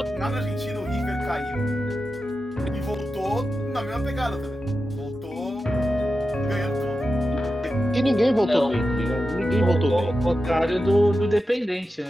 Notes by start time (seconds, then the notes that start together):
Already playing: G#4 D#5
0.17 G#1 C#4 C#5
0.35 D#5
0.51 G#4
0.85 C#2 B3 F5
1.03 F#5
1.19 G#4, frame drum
1.53 G#1 B3 B4
1.88 G#4, frame drum
2.22 B3 G#4
2.56 C#2 C#4 C#5, frame drum
2.91 G#4, frame drum
3.25 G#1 C#4, frame drum
3.60 G#4
3.93 C#2 C#4
4.28 G#4, frame drum
4.62 G#1 C#4, frame drum
4.96 G#4
5.31 B3
5.64 C#2 C#3 B3 F4 D#5, frame drum
6.00 G#4
6.33 G#1 C#4 C#5
6.68 G#4
7.01 C#2 B3 D#5
7.37 G#4, frame drum
7.70 G#1 B3 C#5
8.05 G#4, frame drum
8.38 B3 G#4
8.71 B1 G#3 B3 D#4 A#4, frame drum
9.08 G#4
9.40 F#2 B3 B4
9.75 G#4
10.09 B1 B3 G#4
10.44 G#4, frame drum
10.78 F#2 B3
11.13 G#4, frame drum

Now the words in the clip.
época, lá na Argentina, o River caiu e voltou na mesma pegada também. Voltou ganhando tudo. E ninguém voltou É, o- bem, tá ligado? E ninguém voltou o- bem. O contrário do, do Dependente, né?